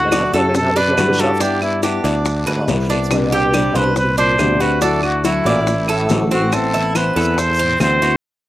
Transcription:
Already playing: D2 A3 E4 F#4
0.12 D3 F#3 A3 E4 F#4 D5, high bongo, short guiro, claves, maracas
0.33 F#2 A3 E4 F#4 A4, high bongo, short guiro, maracas
0.55 A4, muted nylon-string guitar stroke, high bongo, long guiro, maracas
0.76 D4 B4, high bongo, maracas
0.97 G2 D3 F#3 A3 E4 F#4, high bongo, low bongo, short guiro, claves, maracas
1.18 A3 E4 F#4 G4 A4, short guiro, maracas
1.40 G3 B3 D4 E4 G4, high bongo, long guiro, maracas
1.61 B3 E4, high bongo, claves, maracas
1.83 G3 B3 D4 E4 G4, high bongo, short guiro, maracas
2.04 D2 B3 E4 D5, high bongo, short guiro, maracas
2.25 muted nylon-string guitar stroke, high bongo, long guiro, maracas
2.47 D2 B4, high bongo, claves, maracas
2.68 C2 G3 B3 E4, high bongo, low bongo, short guiro, maracas
2.89 B3 D4 E4, short guiro, maracas
3.11 C3 G3 C4 D4 G4, high bongo, long guiro, claves, maracas
3.32 C4 D4 G4, high bongo, maracas
3.53 C3 G3 C4 D4 G4 D5, high bongo, short guiro, claves, maracas
3.75 C2 C4 D4 G4 B4 C5, high bongo, short guiro, maracas
3.96 B4, muted nylon-string guitar stroke, high bongo, long guiro, maracas
4.17 D4 C5, high bongo, maracas
4.39 D2 C3 G3 C4 D4 G4, high bongo, low bongo, short guiro, claves, maracas
4.60 C4 D4 F#4 G4 B4, short guiro, maracas
4.81 D3 F#3 A3 D4 E4 F#4 A4, high bongo, long guiro, maracas
5.03 A3 E4 F#4, high bongo, claves, maracas
5.24 D3 F#3 A3 E4 F#4, high bongo, short guiro, maracas
5.45 A1 A3 E4 F#4 D5, high bongo, short guiro, maracas
5.67 muted nylon-string guitar stroke, high bongo, long guiro, maracas
5.88 A4, high bongo, claves, maracas
6.09 A1 D3 F#3 A3 E4 F#4, high bongo, low bongo, short guiro, maracas
6.31 A3 C4 E4 F#4, short guiro, maracas
6.52 E3 B3 C4 E4 A4, high bongo, long guiro, claves, maracas
6.74 B3 C4 E4, high bongo, maracas
6.95 E3 B3 C4 E4 B4 C5, high bongo, short guiro, claves, maracas
7.16 E2 B3 C4 E4 A4, high bongo, short guiro, maracas
7.38 C5, muted nylon-string guitar stroke, high bongo, long guiro, maracas
7.59 C4, high bongo, maracas
7.80 D2 E3 B3 C4 E4 C5, high bongo, low bongo, short guiro, claves, maracas
8.02 B3 C4 E4 F#4, short guiro, maracas

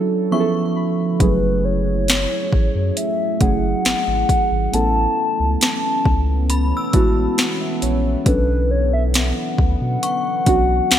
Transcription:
Already playing: D3 F#3 C#4 D4 E4 F#4 A4 C#5
0.31 F3 B3 C#4 E4 G#4 E5 C#6
0.40 A4
0.76 B5
1.19 F#1 F#3 G#3 A3 C#4 E4 G#4 B4, kick, closed hi-hat
1.26 A3
1.65 C#5
2.08 snare, closed hi-hat
2.53 A1, kick
2.75 F#2
2.97 E5, closed hi-hat
3.40 F#1 F#3 A3 C#4 E4 G#4 F#5, kick, closed hi-hat
3.85 G#1, snare, closed hi-hat
4.07 G#1
4.29 kick, closed hi-hat
4.51 G#1
4.72 A1 E3 A3 B3 C#4 E4 A4 A5, closed hi-hat
5.40 C#2
5.61 A5, snare, closed hi-hat
6.05 C#2, kick
6.50 B5, closed hi-hat
6.77 E6
6.93 A1 G#3 B3 C#4 E4 F#4 A5, kick, closed hi-hat
7.38 F#5, snare, closed hi-hat
7.60 E5
7.82 A#1 C#5, closed hi-hat
8.25 B1 D3 F#3 B3 C#4 D4 A4 B4, kick, closed hi-hat
8.71 C#5
8.93 E5
9.14 F#5, snare, closed hi-hat
9.58 D2, kick
9.81 B2
10.03 C#6, closed hi-hat
10.46 B1 F#3 B3 C#4 D4 F#4, kick, closed hi-hat
10.91 C#2, snare, closed hi-hat

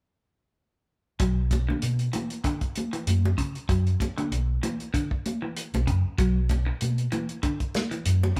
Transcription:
1.20 B1 F#3, kick, closed hi-hat
1.51 kick, closed hi-hat, high conga
1.69 D3, high conga
1.82 B2, closed hi-hat
1.99 closed hi-hat
2.13 E3, closed hi-hat, high conga
2.30 closed hi-hat
2.44 D3, kick, closed hi-hat
2.61 kick, closed hi-hat
2.76 closed hi-hat, high conga
2.93 E3, closed hi-hat
3.07 F#2, closed hi-hat, high conga
3.25 high conga
3.38 C#3, kick, closed hi-hat
3.55 closed hi-hat
3.69 F#2 F#3, kick, closed hi-hat
3.87 closed hi-hat
4.00 kick, closed hi-hat, high conga
4.18 D3, closed hi-hat, high conga
4.31 B1, closed hi-hat
4.63 E3, closed hi-hat, high conga
4.80 closed hi-hat
4.94 D3, kick, closed hi-hat
5.11 kick
5.26 closed hi-hat, high conga
5.42 E3
5.57 closed hi-hat
5.74 B1, closed hi-hat, high conga
5.87 F#2 C#3, kick, closed hi-hat
6.05 muted fingered electric bass stroke
6.18 B1 F#3, kick, closed hi-hat
6.49 kick, closed hi-hat, high conga
6.67 muted clean electric guitar stroke
6.81 B2, closed hi-hat, high conga
6.98 closed hi-hat
7.12 E3, closed hi-hat, high conga
7.29 closed hi-hat
7.43 D3, kick, closed hi-hat
7.60 kick, closed hi-hat
7.75 snare, closed hi-hat, high conga
7.91 E3, closed hi-hat
8.06 F#2, closed hi-hat
8.23 high conga

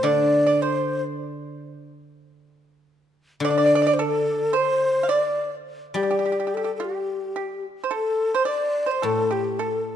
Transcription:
0.03 D3 D5
0.47 D5
0.62 C5
3.40 D3
3.44 D5
3.50 D5
3.58 D5
3.66 D5
3.75 D5
3.82 D5
3.87 D5
3.94 C5
3.99 A4
4.53 C5
5.03 F5
5.09 D5
5.94 G3 G4
6.03 G4
6.11 G4
6.19 G4
6.26 G4
6.32 G4
6.40 G4
6.47 G4
6.54 G4 A4
6.64 G4
6.76 G4 A4
6.85 G4
7.36 G4
7.84 C5
7.91 A4
8.35 C5
8.45 D5
8.86 C5
8.91 C5
9.02 A2 A4
9.31 G4
9.59 A4

